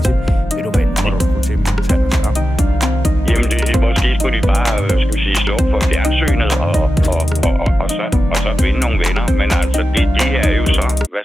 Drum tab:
HH |x-----------x-----x-----x-----x-----x-----x-----|x-----x--x--x-----x-----x-----x-----x-x-x-x-x-x-|x-----------x-----x--x--x--x--x-----x-----x-----|x-----x--x--x-----x-----x-----x-----x-x-x-x-x-x-|
CP |------------------------x-----------------x-----|------x-----------------x-----------------------|------x-----------------x-----------------x-----|------x-----------------x-----------------------|
SD |---------------------------------------------r--|---------------------------------------------r--|---------------------------------------------r--|---------------------------------------------r--|
BD |o-----o-----------o-----------o-----------------|o-----o-----------o-----------o-----o-----------|o-----o-----------o-----------o-----------------|o-----o-----------o-----------o-----o-----------|

HH |x-----------x-----x-----x-----x-----x-----x-----|x-----x--x--x-----x-----x-----x-----x-x-x-x-x---|
CP |------------------------x-----------------x-----|------x-----------------x-----------------------|
SD |---------------------------------------------r--|---------------------------------------------r--|
BD |o-----o-----------o-----------o-----------------|o-----o-----------o-----------o-----o-----------|